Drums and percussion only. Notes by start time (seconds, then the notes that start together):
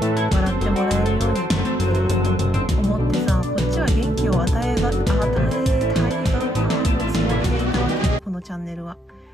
0.02 closed hi-hat
0.17 closed hi-hat
0.31 kick, snare, closed hi-hat
0.46 closed hi-hat
0.61 closed hi-hat
0.76 closed hi-hat
0.91 closed hi-hat
1.06 closed hi-hat
1.21 closed hi-hat
1.36 closed hi-hat
1.50 snare, closed hi-hat
1.65 closed hi-hat
1.80 closed hi-hat
1.95 closed hi-hat
2.10 closed hi-hat, high tom
2.25 closed hi-hat, high tom
2.39 closed hi-hat, mid tom
2.54 closed hi-hat, mid tom
2.69 kick, snare, closed hi-hat
2.84 closed hi-hat
3.14 snare, closed hi-hat
3.28 kick, closed hi-hat
3.43 closed hi-hat
3.58 snare, closed hi-hat
3.73 closed hi-hat
3.88 kick, snare, closed hi-hat
4.03 closed hi-hat
4.18 closed hi-hat
4.33 closed hi-hat, mid tom
4.47 kick, closed hi-hat
4.62 closed hi-hat
4.77 snare, closed hi-hat
4.92 closed hi-hat
5.07 kick, snare, closed hi-hat
5.22 closed hi-hat, mid tom
5.36 mid tom
5.51 closed hi-hat
5.66 kick, closed hi-hat
5.81 closed hi-hat
5.96 snare, closed hi-hat
6.11 closed hi-hat
6.25 kick, snare, closed hi-hat
6.41 closed hi-hat
6.55 closed hi-hat
6.70 snare, closed hi-hat
6.85 kick, closed hi-hat
7.00 closed hi-hat
7.15 snare, closed hi-hat
7.29 closed hi-hat, mid tom
7.44 kick, snare, closed hi-hat
7.59 closed hi-hat
7.74 snare
7.89 closed hi-hat
8.04 kick, snare, closed hi-hat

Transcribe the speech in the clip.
笑ってもらえるようにって思ってさこっちは元気を与えが与えたい側のつもりでいたわけこのチャンネルは。